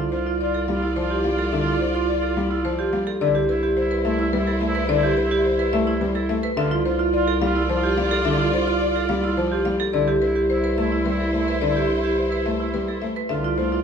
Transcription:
0.00 3.06 C2 medium
0.00 0.17 F4 medium
0.00 3.03 F4 medium
0.00 3.03 D5 medium
0.12 0.34 F4 soft
0.12 0.31 C5 medium
0.26 0.45 F4 medium
0.41 0.63 F4 medium
0.41 0.59 D5 medium
0.54 0.73 A4 medium
0.68 0.87 G3 medium
0.68 0.92 F4 medium
0.68 0.87 F5 medium
0.82 1.01 E4 medium
0.96 1.15 F3 medium
0.96 1.15 C5 medium
1.01 1.22 F4 medium
1.11 1.29 G4 medium
1.24 1.43 G3 medium
1.24 1.43 F5 medium
1.31 1.52 F4 medium
1.39 1.57 A4 medium
1.52 1.71 D3 medium
1.52 1.71 E5 medium
1.60 1.81 F4 medium
1.67 1.85 F4 medium
1.81 1.99 C5 medium
1.89 2.10 F4 medium
1.95 2.13 F4 medium
2.09 2.27 D5 medium
2.19 2.39 F4 medium
2.23 2.41 A4 medium
2.37 2.55 G3 medium
2.37 2.55 F5 medium
2.48 2.69 E4 medium
2.48 2.69 F4 medium
2.65 2.83 F3 medium
2.65 2.83 C5 medium
2.78 2.98 F4 soft
2.78 2.97 G4 medium
2.93 3.11 G3 medium
2.93 3.11 F5 medium
3.07 3.25 A4 medium
3.21 6.42 C2 medium
3.21 3.39 D3 medium
3.21 6.39 E4 medium
3.21 3.41 E4 soft
3.21 6.39 C5 medium
3.21 3.39 D5 medium
3.35 3.53 G4 medium
3.49 3.71 E4 medium
3.49 3.67 B4 medium
3.63 3.81 G4 medium
3.77 4.00 E4 medium
3.77 3.95 C5 medium
3.91 4.09 B4 medium
4.05 4.23 A3 medium
4.05 4.29 E4 medium
4.05 4.23 E5 medium
4.19 4.37 E4 medium
4.33 4.51 G3 medium
4.33 4.51 B4 medium
4.38 4.59 E4 medium
4.47 4.65 A4 medium
4.61 4.79 A3 medium
4.61 4.79 E5 medium
4.68 4.88 E4 medium
4.75 4.93 B4 medium
4.89 5.07 D3 loud
4.89 5.07 D5 medium
4.97 5.17 E4 medium
5.03 5.21 G4 medium
5.17 5.35 B4 medium
5.26 5.47 E4 medium
5.31 5.49 G4 medium
5.45 5.63 C5 medium
5.56 5.76 E4 medium
5.56 5.77 B4 medium
5.73 5.91 A3 loud
5.73 5.91 E5 medium
5.85 6.05 E4 medium
6.01 6.19 G3 medium
6.01 6.20 B4 medium
6.14 6.35 E4 soft
6.14 6.33 A4 medium
6.29 6.47 A3 medium
6.29 6.48 E5 medium
6.43 6.62 B4 loud
6.57 9.79 C2 medium
6.57 6.75 D3 loud
6.57 9.76 F4 medium
6.57 6.78 F4 soft
6.57 9.76 D5 medium
6.57 6.76 E5 loud
6.71 6.90 F4 medium
6.86 7.07 F4 medium
6.86 7.04 C5 medium
6.99 7.18 F4 medium
7.14 7.37 F4 medium
7.14 7.32 D5 medium
7.28 7.46 A4 loud
7.41 7.60 G3 medium
7.41 7.66 F4 medium
7.41 7.60 F5 loud
7.56 7.74 E4 medium
7.69 7.88 F3 medium
7.69 7.88 C5 medium
7.74 7.95 F4 medium
7.83 8.02 G4 medium
7.97 8.16 G3 medium
7.97 8.16 F5 medium
8.03 8.24 F4 medium
8.11 8.30 A4 loud
8.25 8.44 D3 loud
8.25 8.44 E5 loud
8.33 8.53 F4 medium
8.39 8.58 F4 medium
8.53 8.72 C5 medium
8.62 8.83 F4 medium
8.67 8.86 F4 medium
8.81 9.00 D5 medium
8.91 9.12 F4 medium
8.96 9.14 A4 medium
9.09 9.28 G3 medium
9.09 9.28 F5 loud
9.21 9.42 E4 medium
9.21 9.41 F4 medium
9.37 9.56 F3 medium
9.37 9.56 C5 medium
9.50 9.71 F4 soft
9.50 9.70 G4 medium
9.65 9.84 G3 medium
9.65 9.84 F5 medium
9.80 9.98 A4 medium
9.93 13.15 C2 medium
9.93 10.12 D3 medium
9.93 10.14 E4 soft
9.93 13.12 E4 medium
9.93 13.12 C5 medium
9.93 10.12 D5 medium
10.08 10.26 G4 medium
10.22 10.43 E4 soft
10.22 10.40 B4 medium
10.36 10.54 G4 medium
10.50 10.73 E4 medium
10.50 10.68 C5 medium
10.64 10.82 B4 medium
10.78 10.96 A3 medium
10.78 11.02 E4 medium
10.78 10.96 E5 medium
10.92 11.10 E4 medium
11.06 11.24 G3 medium
11.06 11.24 B4 medium
11.11 11.31 E4 medium
11.20 11.38 A4 medium
11.34 11.52 A3 medium
11.34 11.52 E5 medium
11.40 11.60 E4 medium
11.48 11.66 B4 medium
11.61 11.80 D3 medium
11.61 11.80 D5 medium
11.70 11.90 E4 medium
11.76 11.94 G4 medium
11.90 12.08 B4 medium
11.98 12.19 E4 medium
12.04 12.22 G4 medium
12.18 12.36 C5 medium
12.28 12.49 E4 medium
12.32 12.50 B4 medium
12.46 12.64 A3 medium
12.46 12.64 E5 medium
12.57 12.78 E4 soft
12.57 12.78 E4 medium
12.74 12.92 G3 medium
12.74 12.92 B4 medium
12.87 13.07 E4 soft
12.87 13.06 A4 medium
13.02 13.20 A3 medium
13.02 13.20 E5 medium
13.16 13.34 B4 medium
13.29 13.84 C2 medium
13.29 13.48 D3 medium
13.29 13.51 F4 soft
13.29 13.84 F4 medium
13.29 13.84 D5 medium
13.29 13.48 E5 medium
13.44 13.63 F4 medium
13.58 13.77 A3 medium
13.58 13.80 F4 medium
13.58 13.76 C5 medium
13.72 13.84 F4 medium

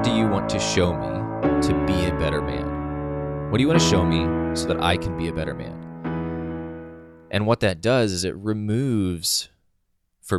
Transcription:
0.00 1.40 A1 medium
0.00 1.40 A2 medium
0.00 1.39 C#4 medium
0.00 1.40 E4 medium
0.00 1.40 G#4 medium
0.00 1.40 A4 medium
0.00 1.41 C#5 medium
1.43 3.71 D2 medium
1.43 3.71 D3 medium
1.43 3.70 C#4 medium
1.43 3.71 D4 medium
1.43 3.71 F#4 medium
1.43 3.71 A4 medium
1.43 3.71 C#5 medium
3.74 6.02 E2 medium
3.74 6.02 E3 medium
3.74 6.01 B3 medium
3.74 6.01 D#4 medium
3.74 6.02 E4 medium
3.74 6.02 G#4 medium
3.74 6.02 B4 medium
6.04 8.32 E2 medium
6.04 8.32 E3 medium
6.04 8.32 B3 medium
6.04 8.32 D#4 medium
6.04 8.32 E4 medium
6.04 8.33 G#4 medium
6.04 8.33 B4 medium

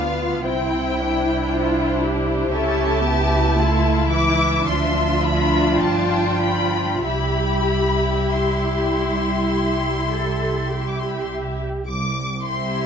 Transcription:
0.00 0.43 D2 soft
0.00 0.47 B3 soft
0.00 0.48 D4 soft
0.00 0.47 F4 soft
0.00 0.47 B4 soft
0.00 0.47 F5 medium
0.46 2.49 C2 soft
0.46 0.99 C4 soft
0.46 2.49 E4 medium
0.46 1.48 E4 soft
0.46 2.53 E4 soft
0.46 1.48 C5 soft
0.46 1.98 G5 medium
0.99 2.53 D4 soft
1.50 2.02 F4 medium
1.50 2.51 C5 soft
2.02 3.58 G4 medium
2.52 4.66 C#2 medium
2.52 3.04 C#4 medium
2.52 4.62 E4 medium
2.52 3.04 A4 medium
2.52 3.57 E5 medium
2.52 4.06 A5 medium
3.05 3.58 B3 medium
3.05 3.56 G4 medium
3.57 4.10 A3 medium
3.57 4.66 E4 medium
3.57 4.11 F4 medium
3.57 5.77 E5 medium
4.10 4.65 E3 medium
4.10 4.66 E4 medium
4.10 4.66 D6 medium
4.65 5.79 D2 medium
4.65 7.04 F3 medium
4.65 7.05 D4 medium
4.65 5.78 F4 medium
4.65 7.04 F4 medium
4.65 5.23 C6 medium
5.23 5.81 B5 medium
5.82 7.05 G1 soft
5.82 7.02 F4 medium
5.82 7.05 G5 medium
5.82 6.42 A5 medium
6.42 7.03 B5 medium
7.05 11.64 C2 soft
7.05 11.68 G3 soft
7.05 11.68 E4 soft
7.05 8.18 G4 soft
7.05 11.64 G4 soft
7.05 11.64 E5 soft
7.05 8.28 B5 medium
8.30 10.06 E4 soft
8.30 10.89 C6 soft
10.10 10.69 A4 soft
10.69 11.88 G4 soft
10.89 10.99 D6 soft
10.99 11.09 C6 soft
11.09 11.19 B5 soft
11.20 11.29 C6 soft
11.88 12.86 C2 medium
11.88 12.86 C2 soft
11.88 12.41 D6 medium
12.43 12.86 C4 soft
12.43 12.86 E4 soft
12.43 12.86 G4 soft
12.43 12.86 E5 soft
12.43 12.86 C6 medium

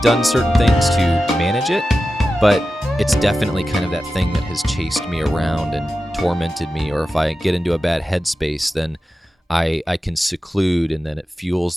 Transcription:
0.00 0.63 D#4 medium
0.00 0.63 G5 medium
0.00 0.63 D6 medium
0.04 0.66 A#3 medium
0.04 0.62 C4 soft
0.04 0.65 D#4 soft
0.04 0.66 G4 medium
0.04 cross-stick loud
0.04 closed hi-hat medium
0.10 0.16 G4 medium
0.10 0.16 C5 medium
0.10 0.42 D#5 medium
0.36 0.62 E1 medium
0.36 closed hi-hat medium
0.40 1.33 F5 loud
0.55 kick medium
0.64 1.17 F1 loud
0.64 3.06 C4 medium
0.64 3.07 D#4 medium
0.64 3.08 D#4 medium
0.64 3.08 G4 medium
0.64 3.08 A5 medium
0.64 kick loud
0.64 crash medium
0.68 3.08 F4 medium
0.68 3.09 A4 medium
0.99 closed hi-hat medium
1.28 1.60 G5 medium
1.28 cross-stick loud
1.28 closed hi-hat medium
1.61 2.25 A5 loud
1.61 closed hi-hat medium
1.90 kick medium
1.90 closed hi-hat medium
2.20 2.45 A1 medium
2.20 2.56 F5 medium
2.20 kick medium
2.20 closed hi-hat medium
2.50 2.83 D#5 medium
2.50 cross-stick loud
2.50 closed hi-hat medium
2.82 3.07 C#2 medium
2.82 3.40 D5 medium
2.82 closed hi-hat medium
3.09 4.18 D2 medium
3.09 5.21 C4 medium
3.09 5.21 D4 medium
3.09 5.22 F#4 medium
3.09 5.22 A4 medium
3.09 5.22 F#5 medium
3.09 5.22 C6 medium
3.13 5.23 A4 medium
3.13 kick loud
3.13 closed hi-hat medium
3.44 closed hi-hat medium
3.73 cross-stick loud
3.73 closed hi-hat medium
4.06 closed hi-hat medium
4.22 kick medium
4.35 kick loud
4.35 closed hi-hat medium
4.65 4.90 C2 medium
4.65 kick medium
4.65 cross-stick soft
4.65 closed hi-hat medium
4.95 5.28 D#5 medium
4.95 cross-stick loud
4.95 closed hi-hat medium
5.14 5.24 A1 medium
5.22 6.74 A#3 medium
5.22 6.75 D4 medium
5.22 6.76 F4 medium
5.22 kick loud
5.22 closed hi-hat medium
5.26 6.40 G1 medium
5.26 7.67 F4 medium
5.26 5.35 G4 medium
5.26 7.67 D5 medium
5.26 6.18 F5 loud
5.26 7.67 A#5 medium
5.35 6.78 A3 medium
5.57 closed hi-hat medium
5.88 closed hi-hat medium
6.17 6.82 G5 medium
6.17 cross-stick loud
6.17 closed hi-hat medium
6.49 closed hi-hat medium
6.77 7.72 A3 medium
6.77 7.66 A#3 soft
6.77 7.67 D4 soft
6.77 7.71 F4 soft
6.77 7.14 A5 medium
6.77 kick medium
6.77 closed hi-hat medium
7.09 7.34 A1 medium
7.09 7.42 A#5 medium
7.09 kick medium
7.09 cross-stick soft
7.09 closed hi-hat medium
7.40 8.06 A#5 medium
7.40 cross-stick loud
7.40 closed hi-hat medium
7.67 7.96 C2 medium
7.67 10.10 A#3 medium
7.67 10.11 D4 medium
7.67 10.12 D#4 medium
7.67 kick medium
7.67 closed hi-hat medium
7.71 10.43 D#4 medium
7.71 10.13 G4 medium
7.71 10.43 D5 medium
7.71 10.43 G5 medium
8.01 9.07 C2 loud
8.01 9.87 C6 loud
8.01 closed hi-hat medium
8.32 closed hi-hat medium
8.62 cross-stick loud
8.62 closed hi-hat medium
8.94 closed hi-hat medium
9.11 kick medium
9.23 kick medium
9.23 closed hi-hat medium
9.42 closed hi-hat medium
9.54 9.79 A#1 medium
9.54 kick medium
9.54 closed hi-hat medium
9.84 cross-stick loud
9.84 closed hi-hat medium
10.03 10.14 G1 medium
10.13 10.30 A#1 medium
10.13 10.45 A#3 medium
10.13 10.46 D4 soft
10.13 10.47 D#4 soft
10.13 10.47 G4 medium
10.13 open hi-hat medium
10.34 10.44 B1 medium
10.34 kick medium

